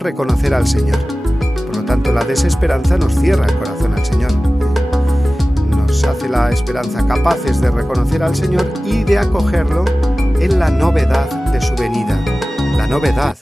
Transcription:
Already playing: C#3 F#3 B3 D#4 G#4
0.29 C#2 E3 C#4, kick, closed hi-hat, cabasa
0.45 E4, closed hi-hat, tabla ge
0.52 C#4
0.60 C#4, tabla ge, cabasa
0.77 G#4, closed hi-hat, cabasa
0.92 B4, cross-stick, closed hi-hat, cabasa
1.09 C#4, closed hi-hat
1.24 G#1 E4, cabasa
1.41 G#4, kick, tabla na, cabasa, claves
1.56 F#4, closed hi-hat, cabasa
1.73 G#3, closed hi-hat
1.88 G#1 C#4, cabasa
2.05 B1 G#4, tabla na, cabasa, claves
2.20 B4, cross-stick, closed hi-hat, cabasa
2.37 C#2 C#4, closed hi-hat
2.52 C#4, kick, tabla na, tabla tin, cabasa
2.69 G#4, tabla na, tabla tin, cabasa
2.84 C#2 C#4, kick, closed hi-hat, cabasa
3.01 E4, closed hi-hat, tabla ge
3.16 C#4, tabla ge, cabasa
3.33 G#4, closed hi-hat, cabasa
3.49 B4, cross-stick, closed hi-hat, cabasa
3.65 C#4, closed hi-hat
3.80 G#1 E4, cabasa
3.97 G#4, kick, tabla na, cabasa, claves
4.12 C#2 F#4, kick, closed hi-hat, cabasa
4.29 C#2 G#3, closed hi-hat
4.44 C#2 C#4, kick, tabla tin, cabasa
4.60 G#4, tabla na, cabasa
4.76 B4, cross-stick, closed hi-hat, cabasa
4.92 C#2 C#4, closed hi-hat, tabla na
5.07 C#4, tabla na, tabla tin, cabasa
5.25 G#4, cabasa
5.39 C#2 F#3 C#4, kick, closed hi-hat, cabasa
5.57 D#4, closed hi-hat, tabla ge
5.72 C#4, tabla ge, cabasa
5.78 D#3
5.88 G#4, closed hi-hat, cabasa
6.04 B4, cross-stick, closed hi-hat, cabasa
6.20 C#4, closed hi-hat
6.35 G#1 D#4, cabasa
6.52 G#4, kick, tabla na, cabasa, claves
6.67 F#4, closed hi-hat, cabasa
6.83 G#3, closed hi-hat
6.99 G#1 C#4, cabasa
7.15 B1 G#4, tabla na, cabasa, claves
7.31 B4, cross-stick, closed hi-hat, cabasa
7.47 C#2 C#4, closed hi-hat
7.63 C#4, kick, tabla na, tabla tin, cabasa
7.79 G#4, tabla na, tabla tin, cabasa
7.95 C#2 C#4, kick, closed hi-hat, cabasa
8.11 D#4, closed hi-hat, tabla ge
8.26 C#4, tabla ge, cabasa
8.43 G#4, closed hi-hat, tabla tin, cabasa
8.58 B4, cross-stick, closed hi-hat, cabasa
8.75 C#4, closed hi-hat
8.90 G#1 D#4, cabasa
9.07 G#4, kick, closed hi-hat, tabla na, cabasa, claves
9.22 C#2 F#4, kick, closed hi-hat, cabasa
9.39 C#2 G#3, closed hi-hat
9.54 C#2 C#4, kick, tabla tin, cabasa
9.70 G#4, tabla na, cabasa
9.86 B4, cross-stick, closed hi-hat, cabasa
10.02 G#1 C#4, closed hi-hat, tabla na
10.18 G#1 C#4, tabla na, tabla tin, cabasa, claves
10.35 C#2 G#4, cabasa
10.50 C#2 E3 C#4 E5, kick, closed hi-hat, cabasa
10.66 E4, closed hi-hat, tabla ge
10.81 C#4, tabla ge, cabasa
10.99 G#4, closed hi-hat, cabasa
11.13 B4 F#5, cross-stick, closed hi-hat, cabasa
11.31 C#4, closed hi-hat
11.46 G#1 E4, cabasa
11.62 G#4, kick, tabla na, cabasa, claves
11.77 F#4 G#5, closed hi-hat, cabasa
11.92 G#3 C#4, closed hi-hat
12.09 G#1 C#4 A#5, cabasa
12.26 B1 G#4, tabla na, cabasa, claves
12.41 B4, cross-stick, closed hi-hat, cabasa
12.58 C#2 C#4, closed hi-hat
12.73 C#4, kick, tabla na, tabla tin, cabasa
12.90 G#4, tabla na, tabla tin, cabasa
13.05 C#2 C#4 G#5, kick, closed hi-hat, cabasa
13.22 E4, closed hi-hat, tabla ge

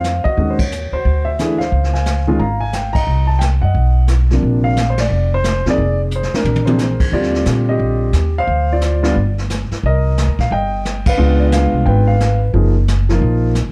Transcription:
Already playing: F2 C5 F5
0.04 snare, hi-hat pedal
0.24 F#4 D#5, muted upright bass stroke, kick
0.37 D#2 D#3 G#3 C#4 F#4, brush sweep, kick
0.50 C5
0.59 C#5, kick, ride
0.72 hi-hat pedal
0.92 D#2 F#4 C5
1.05 D2, brush sweep, kick
1.25 E5
1.39 E3 A3 D4 G#4, snare, hi-hat pedal
1.58 C5 F5, snare
1.72 C#2, brush sweep, kick
1.84 snare
1.93 F5 G#5, snare
2.06 snare, hi-hat pedal
2.27 D#3 G#3 C#4 F4
2.39 G#1 F5 A#5, brush sweep, kick
2.60 G#5
2.73 G5, snare, hi-hat pedal
2.93 D#5 A#5, kick, ride
3.07 C2, brush sweep
3.27 A5
3.39 G5, snare, hi-hat pedal
3.62 F#2 D#5 F#5
3.74 B1, brush sweep, kick
4.08 snare, hi-hat pedal
4.30 C3 F3 A#3 D4, snare
4.43 A#1, brush sweep, kick
4.64 F5
4.77 snare, hi-hat pedal
4.90 C5
4.98 D5, snare, ride
5.10 F1, brush sweep
5.34 C5
5.44 snare, hi-hat pedal
5.65 D#2 C3 F3 A#3 D#4 G#4, snare
5.70 D5
5.78 F1, brush sweep, kick
6.11 hi-hat pedal
6.16 C5
6.23 snare
6.33 D4 A#4, muted upright bass stroke, snare
6.44 A#1, high tom
6.56 high tom
6.65 C3 F3 A#3 D4 G#4 C5, high tom
6.79 snare, hi-hat pedal
7.00 D2, kick, crash
7.12 D#2 D3 G3 C4 F4 G4 D5, brush sweep, kick
7.23 snare
7.35 snare
7.45 A#2, snare, hi-hat pedal
7.69 G4 D#5
7.79 A#1, brush sweep, kick
8.13 D#2, snare, hi-hat pedal
8.38 C5 F5
8.47 D2, brush sweep, kick
8.73 F4 D5
8.81 snare, hi-hat pedal
9.03 G3 B3 D4 F4, snare
9.16 G1, brush sweep, kick
9.38 snare
9.50 snare, hi-hat pedal
9.71 muted upright bass stroke, snare
9.83 C2 A#4 D#5, brush sweep, kick
10.18 snare, hi-hat pedal
10.27 D2
10.39 A#1 F5, kick, snare
10.51 G1 D#5 G5, brush sweep, kick
10.85 snare, hi-hat pedal
11.06 B4 F5, kick, ride
11.18 C#2 G#3 B3 D4 F4, brush sweep
11.40 D5
11.52 F5, snare, hi-hat pedal
11.72 C2
11.86 G#1 B4 G5, brush sweep, kick
12.07 F5
12.20 snare, hi-hat pedal
12.54 F#1 F3 A#3 D#4 G#4, brush sweep, kick
12.88 snare, hi-hat pedal
13.09 F3 A#3 D#4 F4, snare
13.21 A#1, brush sweep, kick
13.55 snare, hi-hat pedal
13.66 C#2

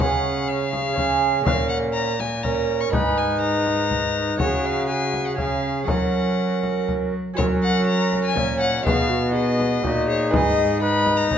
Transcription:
Already playing: G#3 C#4 C#5
0.00 C#3 C#4 G#4 F#5, frame drum
0.48 F5
0.73 frame drum
0.93 G#3 C#4 C#5
0.97 C#4 G#4, frame drum
1.43 A#3 C#4 C#5 F5, frame drum
1.47 A#2 B4
1.52 A#4
1.69 F#5
1.93 A#5
2.20 G#5, frame drum
2.43 C#4 A#4 A#5, frame drum
2.81 C#6
2.89 G#2 B3 D#4 G#4 B5, frame drum
2.93 D#4 B4
3.18 G#5
3.41 A#5
3.67 frame drum
3.91 frame drum
4.37 C#3 C#4 F#4 G#4 C#5, frame drum
4.41 C#3 A#4
4.46 G#4
4.65 F5
4.88 F#4 G#4 G#5
5.14 frame drum
5.26 F#5
5.34 C#3 C#4 G#4 F5
5.38 C#3 G#4, frame drum
5.84 F#3 C#4 F#4 A#4 F#5, frame drum
5.89 A#4
6.63 frame drum
6.88 frame drum
7.34 C#4 F#4 A#4 C#5
7.38 F#3 A#4, frame drum
7.63 F#5
7.87 A#5
8.13 frame drum
8.25 G#5
8.36 A#2 C#4 D5, frame drum
8.40 C#5
8.60 F#5
8.82 B2 B3 D#4 F#4 B4 F5
8.86 B2 G#4, frame drum
9.10 F#4
9.30 D#4 F#4 G#4 B4 D#5
9.60 frame drum
9.84 A#2 D#4 F#4, frame drum
10.08 G#4 C#5
10.28 G#2 D#4 G#4 B4
10.32 G#2 D#5, frame drum
10.81 D#4 B4 B5
11.06 frame drum
11.17 A#5
11.30 B2 C#5, frame drum

